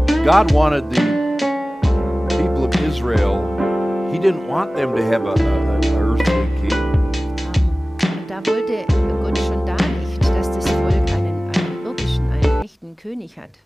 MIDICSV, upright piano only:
0, 0, Header, 1, 2, 480
1, 0, Start_track
1, 0, Key_signature, 0, "major"
1, 0, Tempo, 882353
1, 995, Time_signature, 4, 2, 24, 8
1, 6867, End_track
2, 0, Start_track
2, 0, Title_t, "Upright piano"
2, 0, Program_c, 0, 0
2, 0, Control_c, 0, 64, 127
2, 0, Note_on_c, 0, 57, 80
2, 0, Note_on_c, 0, 62, 66
2, 0, Note_on_c, 0, 67, 66
2, 0, Note_on_c, 0, 71, 79
2, 0, Note_on_c, 0, 72, 80
2, 0, Note_on_c, 0, 74, 77
2, 453, Note_off_c, 0, 57, 0
2, 458, Note_off_c, 0, 62, 0
2, 463, Note_off_c, 0, 67, 0
2, 467, Note_off_c, 0, 72, 0
2, 989, Note_on_c, 0, 55, 80
2, 1000, Note_on_c, 0, 60, 68
2, 1003, Control_c, 0, 64, 0
2, 1004, Note_off_c, 0, 74, 0
2, 1006, Note_off_c, 0, 71, 0
2, 1010, Note_on_c, 0, 65, 68
2, 1019, Note_on_c, 0, 69, 82
2, 1100, Control_c, 0, 64, 127
2, 1167, Note_off_c, 0, 55, 0
2, 1172, Note_off_c, 0, 60, 0
2, 1177, Note_off_c, 0, 65, 0
2, 1182, Note_off_c, 0, 69, 0
2, 1228, Note_on_c, 0, 55, 68
2, 1237, Note_on_c, 0, 72, 64
2, 1248, Note_on_c, 0, 65, 69
2, 1257, Note_on_c, 0, 69, 86
2, 1571, Note_off_c, 0, 55, 0
2, 1575, Note_off_c, 0, 72, 0
2, 1580, Note_off_c, 0, 65, 0
2, 1585, Note_off_c, 0, 69, 0
2, 1706, Note_on_c, 0, 55, 82
2, 1715, Note_on_c, 0, 60, 73
2, 1724, Note_on_c, 0, 65, 76
2, 1733, Note_on_c, 0, 69, 93
2, 1939, Note_off_c, 0, 55, 0
2, 1948, Note_on_c, 0, 55, 97
2, 1949, Note_off_c, 0, 60, 0
2, 1957, Note_on_c, 0, 60, 89
2, 1958, Note_off_c, 0, 65, 0
2, 1963, Control_c, 0, 64, 0
2, 1964, Note_off_c, 0, 69, 0
2, 1966, Note_on_c, 0, 65, 83
2, 1976, Note_on_c, 0, 69, 93
2, 2045, Control_c, 0, 64, 127
2, 2201, Note_off_c, 0, 65, 0
2, 2206, Note_off_c, 0, 69, 0
2, 2450, Note_on_c, 0, 76, 55
2, 2453, Note_on_c, 0, 71, 51
2, 2574, Note_off_c, 0, 76, 0
2, 2576, Note_off_c, 0, 71, 0
2, 2582, Note_on_c, 0, 72, 72
2, 2586, Note_on_c, 0, 67, 67
2, 2674, Note_off_c, 0, 72, 0
2, 2677, Note_off_c, 0, 67, 0
2, 2683, Note_on_c, 0, 69, 77
2, 2687, Note_on_c, 0, 64, 65
2, 2727, Note_off_c, 0, 55, 0
2, 2731, Note_off_c, 0, 60, 0
2, 2811, Note_off_c, 0, 69, 0
2, 2813, Note_off_c, 0, 64, 0
2, 2830, Note_on_c, 0, 67, 58
2, 2833, Note_on_c, 0, 62, 52
2, 2914, Note_on_c, 0, 52, 80
2, 2921, Note_on_c, 0, 57, 68
2, 2923, Control_c, 0, 64, 0
2, 2924, Note_off_c, 0, 62, 0
2, 2932, Note_on_c, 0, 62, 71
2, 2933, Note_off_c, 0, 67, 0
2, 2941, Note_on_c, 0, 67, 81
2, 3007, Control_c, 0, 64, 127
2, 3089, Note_off_c, 0, 52, 0
2, 3093, Note_off_c, 0, 57, 0
2, 3098, Note_off_c, 0, 62, 0
2, 3103, Note_off_c, 0, 67, 0
2, 3146, Note_on_c, 0, 52, 70
2, 3156, Note_on_c, 0, 57, 57
2, 3165, Note_on_c, 0, 62, 64
2, 3174, Note_on_c, 0, 64, 81
2, 3489, Note_off_c, 0, 52, 0
2, 3495, Note_off_c, 0, 57, 0
2, 3499, Note_off_c, 0, 62, 0
2, 3503, Note_off_c, 0, 64, 0
2, 3632, Note_on_c, 0, 52, 69
2, 3641, Note_on_c, 0, 57, 70
2, 3651, Note_on_c, 0, 62, 64
2, 3661, Note_on_c, 0, 67, 82
2, 4296, Note_off_c, 0, 52, 0
2, 4300, Note_off_c, 0, 57, 0
2, 4305, Note_off_c, 0, 62, 0
2, 4310, Note_off_c, 0, 67, 0
2, 4832, Note_on_c, 0, 55, 66
2, 4840, Note_on_c, 0, 60, 68
2, 4841, Control_c, 0, 64, 0
2, 4850, Note_on_c, 0, 65, 63
2, 4861, Note_on_c, 0, 69, 96
2, 4953, Control_c, 0, 64, 127
2, 5008, Note_off_c, 0, 55, 0
2, 5012, Note_off_c, 0, 60, 0
2, 5017, Note_off_c, 0, 65, 0
2, 5023, Note_off_c, 0, 69, 0
2, 5064, Note_on_c, 0, 55, 62
2, 5074, Note_on_c, 0, 60, 60
2, 5083, Note_on_c, 0, 65, 62
2, 5093, Note_on_c, 0, 69, 71
2, 5409, Note_off_c, 0, 55, 0
2, 5413, Note_off_c, 0, 60, 0
2, 5418, Note_off_c, 0, 65, 0
2, 5423, Note_off_c, 0, 69, 0
2, 5555, Note_on_c, 0, 55, 89
2, 5565, Note_on_c, 0, 60, 75
2, 5573, Note_on_c, 0, 65, 79
2, 5584, Note_on_c, 0, 69, 96
2, 5781, Note_off_c, 0, 55, 0
2, 5789, Note_on_c, 0, 55, 87
2, 5790, Note_off_c, 0, 60, 0
2, 5798, Note_on_c, 0, 60, 83
2, 5800, Note_off_c, 0, 65, 0
2, 5801, Control_c, 0, 64, 0
2, 5808, Note_on_c, 0, 65, 89
2, 5809, Note_off_c, 0, 69, 0
2, 5817, Note_on_c, 0, 69, 92
2, 5913, Control_c, 0, 64, 127
2, 6567, Note_off_c, 0, 55, 0
2, 6572, Note_off_c, 0, 60, 0
2, 6577, Note_off_c, 0, 65, 0
2, 6581, Note_off_c, 0, 69, 0
2, 6752, Note_on_c, 0, 57, 67
2, 6761, Control_c, 0, 64, 0
2, 6763, Note_on_c, 0, 62, 66
2, 6771, Note_on_c, 0, 67, 70
2, 6781, Note_on_c, 0, 71, 77
2, 6867, Note_off_c, 0, 57, 0
2, 6867, Note_off_c, 0, 62, 0
2, 6867, Note_off_c, 0, 67, 0
2, 6867, Note_off_c, 0, 71, 0
2, 6867, End_track
0, 0, End_of_file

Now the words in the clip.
God wanted the people of Israel. He didn't want them to have a, a, a earthly king. ähm, da wollte Gott schon da nicht, dass das Volk einen, einen irdischen, einen echten König hat.